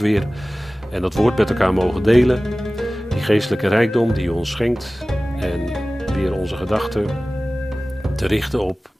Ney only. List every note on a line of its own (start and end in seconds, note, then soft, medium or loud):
0.00 0.79 F5 medium
1.14 1.41 C5 loud
1.14 1.19 C#5 medium
1.41 1.49 C5 medium
1.49 1.55 C5 medium
1.54 1.82 A#4 medium
1.81 2.13 G#4 medium
2.13 3.12 G#4 medium
3.11 4.76 C5 medium
5.08 5.13 D5 medium
5.12 5.36 C#5 medium
5.35 5.43 F5 medium
5.42 5.76 D#5 medium
5.74 6.09 C#5 medium
6.08 6.74 C5 medium
6.73 7.06 A#4 medium
7.06 8.05 C5 medium
8.04 8.37 C#5 medium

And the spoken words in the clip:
weer. En dat woord met elkaar mogen delen. Die geestelijke rijkdom die u ons schenkt. En weer onze gedachten te richten op